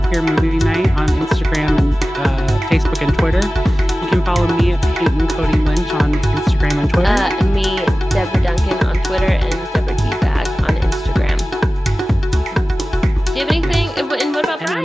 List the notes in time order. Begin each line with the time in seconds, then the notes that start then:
Already playing: E4 A4 F#5
0.03 F#1 F#4, shaker
0.14 closed hi-hat, shaker
0.27 F#4, percussion blips, shaker
0.37 F#4, kick, cross-stick, percussion blips, shaker
0.51 shaker
0.60 F#1 F#4, closed hi-hat, mid tom, shaker
0.74 F#4, percussion blips, shaker
0.84 F#2, kick, percussion blips, shaker
0.98 F#4, shaker
1.08 C#2 F#4, closed hi-hat, shaker
1.21 percussion blips, shaker
1.31 F#4, kick, cross-stick, shaker
1.45 F#1 F#4, percussion blips, shaker
1.54 closed hi-hat, percussion blips, shaker
1.68 E1 F#4, shaker
1.78 F#4, kick, shaker
1.92 F#1, shaker
2.01 F#4, closed hi-hat, percussion blips, shaker
2.15 F#4, shaker
2.25 kick, cross-stick, shaker
2.38 F#4, percussion blips, shaker
2.48 F#1 F#4, closed hi-hat, mid tom, shaker
2.62 percussion blips, shaker
2.72 F#4, kick, shaker
2.83 F#1 F#4 G#5, percussion blips, shaker
2.95 closed hi-hat, shaker
3.08 F#1 F#4, kick, shaker
3.19 F#4, kick, cross-stick, percussion blips, shaker
3.32 A1, shaker
3.42 F#4, closed hi-hat, shaker
3.55 F#1 F#4, shaker
3.66 kick, percussion blips, shaker
3.79 F#1 F#4, percussion blips, shaker
3.89 F#4, closed hi-hat, shaker
4.02 percussion blips, shaker
4.13 F#4, kick, cross-stick, shaker
4.26 F#4, shaker
4.36 F#1, closed hi-hat, mid tom, percussion blips, shaker
4.49 F#4, percussion blips, shaker
4.59 F#2 F#4, kick, shaker
4.72 shaker
4.83 C#2 F#4, closed hi-hat, percussion blips, shaker
4.96 F#4, percussion blips, shaker
5.06 kick, cross-stick, shaker
5.20 F#1 F#4, shaker
5.29 F#4, closed hi-hat, percussion blips, shaker
5.43 E1, shaker
5.53 F#4, kick, percussion blips, shaker
5.66 F#1 F#4, percussion blips, shaker
5.76 closed hi-hat, shaker
5.90 F#4, shaker
6.00 F#4, kick, cross-stick, shaker
6.13 percussion blips, shaker
6.23 F#1 F#4, closed hi-hat, mid tom, shaker
6.36 F#4, shaker
6.47 kick, percussion blips, shaker
6.60 F#1 F#4, shaker
6.70 F#4, closed hi-hat, percussion blips, shaker
6.84 kick, shaker
6.94 F#4, kick, cross-stick, percussion blips, shaker
7.07 F#1 F#4, shaker
7.17 closed hi-hat, shaker
7.30 F#4, percussion blips, shaker
7.41 F#4, kick, percussion blips, shaker
7.53 F#1, shaker
7.63 F#4, closed hi-hat, ride, shaker
7.77 F#4, percussion blips, shaker
7.87 kick, cross-stick, percussion blips, shaker
8.01 F#4, shaker
8.11 F#1 F#4, closed hi-hat, mid tom, ride, shaker
8.24 percussion blips, shaker
8.34 F#2 F#4, kick, percussion blips, shaker
8.48 F#4, shaker
8.58 C#2, closed hi-hat, ride, shaker
8.71 F#4, percussion blips, shaker
8.81 F#4, kick, cross-stick, shaker
8.94 F#1, percussion blips, shaker
9.05 F#4, closed hi-hat, ride, percussion blips, shaker
9.18 E1 F#4, shaker
9.28 kick, shaker
9.41 F#1 F#4, shaker
9.51 F#4, closed hi-hat, ride, percussion blips, shaker
9.65 shaker
9.75 F#4, kick, cross-stick, shaker
9.88 F#4, percussion blips, shaker
9.98 F#1, closed hi-hat, mid tom, ride, shaker
10.12 F#4, percussion blips, shaker
10.22 F#4, kick, shaker
10.35 F#1, percussion blips, shaker
10.45 F#4, closed hi-hat, ride, shaker
10.59 F#1 F#4, kick, shaker
10.69 kick, cross-stick, percussion blips, shaker
10.82 A1 F#4, shaker
10.92 F#4, closed hi-hat, ride, shaker
11.06 F#1, shaker
11.16 F#4, kick, percussion blips, shaker
11.29 F#1 F#4, percussion blips, shaker
11.39 closed hi-hat, ride, shaker
11.52 F#4, percussion blips, shaker
11.63 F#4, kick, cross-stick, shaker
11.75 shaker
11.86 F#1 F#4, closed hi-hat, mid tom, ride, percussion blips, shaker
11.99 F#4, percussion blips, shaker
12.09 F#2, kick, shaker
12.23 F#4, shaker
12.32 C#2 F#4, closed hi-hat, ride, percussion blips, shaker
12.46 percussion blips, shaker
12.56 F#4, kick, cross-stick, shaker
12.69 F#1 F#4, shaker
12.80 closed hi-hat, ride, percussion blips, shaker
12.93 E1 F#4, shaker
13.03 F#4, kick, percussion blips, shaker
13.16 F#1, percussion blips, shaker
13.26 F#4, closed hi-hat, ride, shaker
13.40 F#4, shaker
13.50 kick, cross-stick, shaker
13.63 F#4, percussion blips, shaker
13.73 F#1 F#4, closed hi-hat, mid tom, ride, shaker
13.86 shaker
13.97 F#4, percussion blips, shaker
14.10 F#4, shaker
14.20 F#4, closed hi-hat, ride, percussion blips, shaker
14.34 F#4, shaker
14.44 F#5, cross-stick, percussion blips, shaker
14.58 shaker
14.67 F#4, closed hi-hat, ride, shaker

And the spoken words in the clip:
Queer Movie Night on Instagram and uh, Facebook and Twitter. You can follow me at Peyton Cody Lynch on Instagram and Twitter. Uh, and me, Deborah Duncan on Twitter and Deborah D Bag on Instagram. Do you have anything? Nice. And what- about And, um,